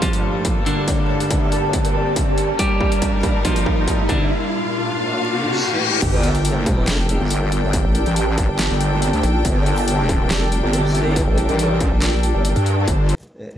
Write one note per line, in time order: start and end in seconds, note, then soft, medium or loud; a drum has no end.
0.00 2.56 G2 medium
0.00 0.58 F3 medium
0.00 2.56 G3 medium
0.00 0.54 A#3 medium
0.00 5.98 A#3 medium
0.00 2.56 D4 medium
0.00 0.58 F4 medium
0.00 3.28 G4 medium
0.00 2.56 A4 medium
0.00 3.28 D5 medium
0.00 3.28 A5 medium
0.00 kick loud
0.00 closed hi-hat medium
0.00 riser medium
0.13 closed hi-hat soft
0.45 kick loud
0.45 closed hi-hat medium
0.66 2.51 D3 medium
0.66 2.51 D4 medium
0.66 closed hi-hat medium
0.88 kick loud
0.88 closed hi-hat medium
1.20 closed hi-hat medium
1.31 kick loud
1.31 closed hi-hat medium
1.52 closed hi-hat medium
1.73 kick loud
1.73 closed hi-hat medium
1.85 closed hi-hat medium
2.16 kick loud
2.16 closed hi-hat medium
2.38 closed hi-hat medium
2.59 4.29 G2 medium
2.59 3.37 G3 medium
2.59 4.29 G3 medium
2.59 4.31 G3 medium
2.59 4.29 D#4 medium
2.59 3.37 G4 medium
2.59 4.29 A#4 loud
2.59 kick loud
2.59 closed hi-hat medium
2.80 kick loud
2.92 closed hi-hat medium
3.02 kick loud
3.02 closed hi-hat medium
3.06 4.31 D#4 medium
3.06 4.31 F5 medium
3.23 kick loud
3.23 closed hi-hat medium
3.45 4.01 F3 medium
3.45 4.01 F4 medium
3.45 kick loud
3.45 closed hi-hat medium
3.56 closed hi-hat medium
3.66 kick loud
3.88 kick loud
3.88 closed hi-hat medium
4.09 4.30 D3 medium
4.09 4.30 D4 medium
4.09 kick loud
4.09 closed hi-hat medium
4.30 6.00 A#2 medium
4.30 6.00 D4 medium
4.30 6.00 F4 medium
4.30 6.00 F5 loud
5.16 reverse cymbal medium
6.02 6.86 G1 loud
6.02 13.15 G3 medium
6.02 13.15 D4 medium
6.02 13.15 G4 medium
6.02 13.15 A4 medium
6.02 13.15 A#4 medium
6.02 12.86 G5 medium
6.02 kick loud
6.02 closed hi-hat medium
6.02 crash loud
6.02 sub drop medium
6.15 13.15 D5 medium
6.23 closed hi-hat medium
6.35 closed hi-hat soft
6.40 13.15 A5 medium
6.45 closed hi-hat medium
6.66 kick loud
6.66 closed hi-hat medium
6.88 7.19 F1 loud
6.88 snare loud
6.88 clap medium
6.88 closed hi-hat medium
7.09 closed hi-hat medium
7.20 7.61 G1 loud
7.30 closed hi-hat medium
7.52 closed hi-hat medium
7.63 7.83 G1 medium
7.73 kick loud
7.73 closed hi-hat medium
7.85 8.04 A1 loud
7.95 closed hi-hat medium
8.06 8.47 A1 medium
8.06 closed hi-hat soft
8.16 closed hi-hat medium
8.38 kick loud
8.38 closed hi-hat medium
8.49 8.69 G1 loud
8.59 snare loud
8.59 clap loud
8.59 closed hi-hat medium
8.70 9.11 G1 loud
8.81 closed hi-hat medium
9.02 closed hi-hat medium
9.13 9.22 D2 medium
9.13 closed hi-hat soft
9.23 9.43 A#1 loud
9.23 closed hi-hat medium
9.45 10.29 G1 loud
9.45 kick loud
9.45 closed hi-hat medium
9.66 closed hi-hat soft
9.78 closed hi-hat soft
9.88 closed hi-hat medium
10.09 kick loud
10.09 closed hi-hat medium
10.30 10.61 F1 loud
10.30 snare loud
10.30 clap medium
10.30 closed hi-hat medium
10.52 closed hi-hat medium
10.63 11.04 G1 medium
10.73 closed hi-hat medium
10.95 closed hi-hat medium
11.06 11.26 G1 loud
11.16 kick loud
11.16 closed hi-hat medium
11.28 11.47 A1 loud
11.38 closed hi-hat medium
11.49 11.90 A1 loud
11.49 closed hi-hat soft
11.59 closed hi-hat medium
11.80 kick loud
11.80 closed hi-hat medium
11.92 12.33 A#1 loud
12.02 snare loud
12.02 clap medium
12.02 closed hi-hat medium
12.23 closed hi-hat medium
12.35 12.54 G1 loud
12.45 closed hi-hat medium
12.56 12.86 G2 medium
12.56 closed hi-hat soft
12.66 closed hi-hat soft
12.88 13.15 G1 loud
12.88 13.15 C5 loud
12.88 kick loud
12.88 closed hi-hat medium
13.09 closed hi-hat soft